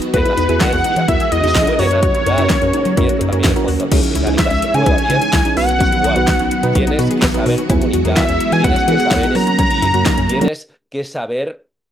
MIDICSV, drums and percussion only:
0, 0, Header, 1, 2, 480
1, 0, Start_track
1, 0, Tempo, 472441
1, 140, Time_signature, 4, 2, 24, 8
1, 10650, End_track
2, 0, Start_track
2, 0, Title_t, "Drums"
2, 19, Note_on_c, 9, 42, 56
2, 120, Note_off_c, 9, 42, 0
2, 139, Note_on_c, 9, 36, 115
2, 139, Note_on_c, 9, 42, 82
2, 240, Note_off_c, 9, 42, 0
2, 241, Note_off_c, 9, 36, 0
2, 259, Note_on_c, 9, 42, 53
2, 361, Note_off_c, 9, 42, 0
2, 381, Note_on_c, 9, 42, 75
2, 482, Note_off_c, 9, 42, 0
2, 498, Note_on_c, 9, 42, 51
2, 600, Note_off_c, 9, 42, 0
2, 615, Note_on_c, 9, 42, 73
2, 617, Note_on_c, 9, 38, 117
2, 617, Note_on_c, 9, 39, 94
2, 621, Note_on_c, 9, 36, 119
2, 717, Note_off_c, 9, 42, 0
2, 719, Note_off_c, 9, 38, 0
2, 719, Note_off_c, 9, 39, 0
2, 723, Note_off_c, 9, 36, 0
2, 737, Note_on_c, 9, 42, 51
2, 839, Note_off_c, 9, 42, 0
2, 857, Note_on_c, 9, 42, 88
2, 959, Note_off_c, 9, 42, 0
2, 979, Note_on_c, 9, 42, 59
2, 1080, Note_off_c, 9, 42, 0
2, 1101, Note_on_c, 9, 42, 80
2, 1102, Note_on_c, 9, 36, 112
2, 1203, Note_off_c, 9, 42, 0
2, 1204, Note_off_c, 9, 36, 0
2, 1221, Note_on_c, 9, 42, 62
2, 1323, Note_off_c, 9, 42, 0
2, 1340, Note_on_c, 9, 42, 77
2, 1442, Note_off_c, 9, 42, 0
2, 1459, Note_on_c, 9, 42, 59
2, 1561, Note_off_c, 9, 42, 0
2, 1577, Note_on_c, 9, 38, 116
2, 1577, Note_on_c, 9, 39, 96
2, 1579, Note_on_c, 9, 36, 107
2, 1580, Note_on_c, 9, 42, 73
2, 1679, Note_off_c, 9, 38, 0
2, 1679, Note_off_c, 9, 39, 0
2, 1680, Note_off_c, 9, 36, 0
2, 1682, Note_off_c, 9, 42, 0
2, 1699, Note_on_c, 9, 42, 54
2, 1801, Note_off_c, 9, 42, 0
2, 1817, Note_on_c, 9, 46, 72
2, 1919, Note_off_c, 9, 46, 0
2, 1940, Note_on_c, 9, 42, 58
2, 2041, Note_off_c, 9, 42, 0
2, 2059, Note_on_c, 9, 42, 79
2, 2060, Note_on_c, 9, 36, 112
2, 2161, Note_off_c, 9, 36, 0
2, 2161, Note_off_c, 9, 42, 0
2, 2180, Note_on_c, 9, 42, 54
2, 2281, Note_off_c, 9, 42, 0
2, 2301, Note_on_c, 9, 42, 72
2, 2402, Note_off_c, 9, 42, 0
2, 2417, Note_on_c, 9, 42, 53
2, 2518, Note_off_c, 9, 42, 0
2, 2536, Note_on_c, 9, 42, 75
2, 2538, Note_on_c, 9, 38, 117
2, 2538, Note_on_c, 9, 39, 96
2, 2542, Note_on_c, 9, 36, 117
2, 2637, Note_off_c, 9, 42, 0
2, 2639, Note_off_c, 9, 38, 0
2, 2639, Note_off_c, 9, 39, 0
2, 2643, Note_off_c, 9, 36, 0
2, 2658, Note_on_c, 9, 42, 51
2, 2760, Note_off_c, 9, 42, 0
2, 2778, Note_on_c, 9, 42, 89
2, 2880, Note_off_c, 9, 42, 0
2, 2898, Note_on_c, 9, 42, 58
2, 3000, Note_off_c, 9, 42, 0
2, 3021, Note_on_c, 9, 42, 82
2, 3023, Note_on_c, 9, 36, 117
2, 3122, Note_off_c, 9, 42, 0
2, 3124, Note_off_c, 9, 36, 0
2, 3141, Note_on_c, 9, 42, 60
2, 3243, Note_off_c, 9, 42, 0
2, 3260, Note_on_c, 9, 42, 79
2, 3362, Note_off_c, 9, 42, 0
2, 3379, Note_on_c, 9, 42, 60
2, 3481, Note_off_c, 9, 42, 0
2, 3497, Note_on_c, 9, 38, 119
2, 3497, Note_on_c, 9, 39, 95
2, 3499, Note_on_c, 9, 36, 112
2, 3500, Note_on_c, 9, 42, 69
2, 3599, Note_off_c, 9, 38, 0
2, 3599, Note_off_c, 9, 39, 0
2, 3600, Note_off_c, 9, 36, 0
2, 3602, Note_off_c, 9, 42, 0
2, 3619, Note_on_c, 9, 42, 53
2, 3721, Note_off_c, 9, 42, 0
2, 3738, Note_on_c, 9, 46, 71
2, 3840, Note_off_c, 9, 46, 0
2, 3859, Note_on_c, 9, 42, 58
2, 3960, Note_off_c, 9, 42, 0
2, 3978, Note_on_c, 9, 42, 83
2, 3978, Note_on_c, 9, 49, 99
2, 3979, Note_on_c, 9, 36, 116
2, 4080, Note_off_c, 9, 42, 0
2, 4080, Note_off_c, 9, 49, 0
2, 4081, Note_off_c, 9, 36, 0
2, 4098, Note_on_c, 9, 42, 53
2, 4200, Note_off_c, 9, 42, 0
2, 4220, Note_on_c, 9, 42, 73
2, 4321, Note_off_c, 9, 42, 0
2, 4336, Note_on_c, 9, 42, 54
2, 4438, Note_off_c, 9, 42, 0
2, 4455, Note_on_c, 9, 42, 74
2, 4457, Note_on_c, 9, 38, 117
2, 4457, Note_on_c, 9, 39, 94
2, 4461, Note_on_c, 9, 36, 121
2, 4557, Note_off_c, 9, 42, 0
2, 4559, Note_off_c, 9, 38, 0
2, 4559, Note_off_c, 9, 39, 0
2, 4563, Note_off_c, 9, 36, 0
2, 4577, Note_on_c, 9, 42, 53
2, 4679, Note_off_c, 9, 42, 0
2, 4697, Note_on_c, 9, 42, 84
2, 4799, Note_off_c, 9, 42, 0
2, 4819, Note_on_c, 9, 42, 59
2, 4920, Note_off_c, 9, 42, 0
2, 4940, Note_on_c, 9, 42, 84
2, 4942, Note_on_c, 9, 36, 117
2, 5042, Note_off_c, 9, 42, 0
2, 5044, Note_off_c, 9, 36, 0
2, 5062, Note_on_c, 9, 42, 63
2, 5163, Note_off_c, 9, 42, 0
2, 5179, Note_on_c, 9, 42, 78
2, 5281, Note_off_c, 9, 42, 0
2, 5299, Note_on_c, 9, 42, 58
2, 5401, Note_off_c, 9, 42, 0
2, 5417, Note_on_c, 9, 38, 119
2, 5417, Note_on_c, 9, 39, 96
2, 5418, Note_on_c, 9, 36, 116
2, 5420, Note_on_c, 9, 42, 72
2, 5519, Note_off_c, 9, 38, 0
2, 5519, Note_off_c, 9, 39, 0
2, 5520, Note_off_c, 9, 36, 0
2, 5522, Note_off_c, 9, 42, 0
2, 5538, Note_on_c, 9, 42, 53
2, 5640, Note_off_c, 9, 42, 0
2, 5656, Note_on_c, 9, 46, 73
2, 5758, Note_off_c, 9, 46, 0
2, 5778, Note_on_c, 9, 42, 58
2, 5880, Note_off_c, 9, 42, 0
2, 5897, Note_on_c, 9, 42, 82
2, 5899, Note_on_c, 9, 36, 117
2, 5999, Note_off_c, 9, 42, 0
2, 6000, Note_off_c, 9, 36, 0
2, 6019, Note_on_c, 9, 42, 53
2, 6120, Note_off_c, 9, 42, 0
2, 6139, Note_on_c, 9, 42, 75
2, 6241, Note_off_c, 9, 42, 0
2, 6257, Note_on_c, 9, 42, 53
2, 6358, Note_off_c, 9, 42, 0
2, 6375, Note_on_c, 9, 42, 75
2, 6377, Note_on_c, 9, 38, 116
2, 6377, Note_on_c, 9, 39, 92
2, 6381, Note_on_c, 9, 36, 120
2, 6477, Note_off_c, 9, 42, 0
2, 6479, Note_off_c, 9, 38, 0
2, 6479, Note_off_c, 9, 39, 0
2, 6482, Note_off_c, 9, 36, 0
2, 6496, Note_on_c, 9, 42, 50
2, 6598, Note_off_c, 9, 42, 0
2, 6617, Note_on_c, 9, 42, 83
2, 6718, Note_off_c, 9, 42, 0
2, 6738, Note_on_c, 9, 42, 61
2, 6840, Note_off_c, 9, 42, 0
2, 6860, Note_on_c, 9, 42, 85
2, 6862, Note_on_c, 9, 36, 119
2, 6962, Note_off_c, 9, 42, 0
2, 6964, Note_off_c, 9, 36, 0
2, 6981, Note_on_c, 9, 42, 61
2, 7083, Note_off_c, 9, 42, 0
2, 7100, Note_on_c, 9, 42, 79
2, 7201, Note_off_c, 9, 42, 0
2, 7221, Note_on_c, 9, 42, 61
2, 7322, Note_off_c, 9, 42, 0
2, 7338, Note_on_c, 9, 38, 121
2, 7338, Note_on_c, 9, 39, 95
2, 7339, Note_on_c, 9, 36, 113
2, 7341, Note_on_c, 9, 42, 72
2, 7440, Note_off_c, 9, 36, 0
2, 7440, Note_off_c, 9, 38, 0
2, 7440, Note_off_c, 9, 39, 0
2, 7443, Note_off_c, 9, 42, 0
2, 7460, Note_on_c, 9, 42, 56
2, 7562, Note_off_c, 9, 42, 0
2, 7579, Note_on_c, 9, 46, 71
2, 7680, Note_off_c, 9, 46, 0
2, 7700, Note_on_c, 9, 42, 60
2, 7802, Note_off_c, 9, 42, 0
2, 7819, Note_on_c, 9, 42, 82
2, 7820, Note_on_c, 9, 36, 118
2, 7921, Note_off_c, 9, 42, 0
2, 7922, Note_off_c, 9, 36, 0
2, 7940, Note_on_c, 9, 42, 52
2, 8042, Note_off_c, 9, 42, 0
2, 8061, Note_on_c, 9, 42, 75
2, 8163, Note_off_c, 9, 42, 0
2, 8178, Note_on_c, 9, 42, 53
2, 8280, Note_off_c, 9, 42, 0
2, 8296, Note_on_c, 9, 42, 77
2, 8298, Note_on_c, 9, 38, 113
2, 8298, Note_on_c, 9, 39, 100
2, 8302, Note_on_c, 9, 36, 118
2, 8398, Note_off_c, 9, 42, 0
2, 8400, Note_off_c, 9, 38, 0
2, 8400, Note_off_c, 9, 39, 0
2, 8403, Note_off_c, 9, 36, 0
2, 8418, Note_on_c, 9, 42, 53
2, 8520, Note_off_c, 9, 42, 0
2, 8539, Note_on_c, 9, 42, 84
2, 8641, Note_off_c, 9, 42, 0
2, 8659, Note_on_c, 9, 42, 59
2, 8760, Note_off_c, 9, 42, 0
2, 8781, Note_on_c, 9, 42, 83
2, 8783, Note_on_c, 9, 36, 119
2, 8883, Note_off_c, 9, 42, 0
2, 8884, Note_off_c, 9, 36, 0
2, 8902, Note_on_c, 9, 42, 60
2, 9003, Note_off_c, 9, 42, 0
2, 9021, Note_on_c, 9, 42, 78
2, 9123, Note_off_c, 9, 42, 0
2, 9141, Note_on_c, 9, 42, 61
2, 9243, Note_off_c, 9, 42, 0
2, 9259, Note_on_c, 9, 36, 112
2, 9259, Note_on_c, 9, 38, 118
2, 9259, Note_on_c, 9, 39, 98
2, 9262, Note_on_c, 9, 42, 72
2, 9361, Note_off_c, 9, 36, 0
2, 9361, Note_off_c, 9, 38, 0
2, 9361, Note_off_c, 9, 39, 0
2, 9364, Note_off_c, 9, 42, 0
2, 9380, Note_on_c, 9, 42, 54
2, 9482, Note_off_c, 9, 42, 0
2, 9500, Note_on_c, 9, 46, 74
2, 9602, Note_off_c, 9, 46, 0
2, 9621, Note_on_c, 9, 42, 58
2, 9723, Note_off_c, 9, 42, 0
2, 9740, Note_on_c, 9, 36, 112
2, 9740, Note_on_c, 9, 42, 82
2, 9841, Note_off_c, 9, 42, 0
2, 9842, Note_off_c, 9, 36, 0
2, 9861, Note_on_c, 9, 42, 53
2, 9963, Note_off_c, 9, 42, 0
2, 9981, Note_on_c, 9, 42, 72
2, 10083, Note_off_c, 9, 42, 0
2, 10099, Note_on_c, 9, 42, 52
2, 10200, Note_off_c, 9, 42, 0
2, 10218, Note_on_c, 9, 42, 73
2, 10220, Note_on_c, 9, 38, 118
2, 10220, Note_on_c, 9, 39, 95
2, 10222, Note_on_c, 9, 36, 121
2, 10319, Note_off_c, 9, 42, 0
2, 10321, Note_off_c, 9, 38, 0
2, 10321, Note_off_c, 9, 39, 0
2, 10324, Note_off_c, 9, 36, 0
2, 10339, Note_on_c, 9, 42, 51
2, 10441, Note_off_c, 9, 42, 0
2, 10458, Note_on_c, 9, 42, 88
2, 10560, Note_off_c, 9, 42, 0
2, 10580, Note_on_c, 9, 42, 60
2, 10650, Note_off_c, 9, 42, 0
2, 10650, End_track
0, 0, End_of_file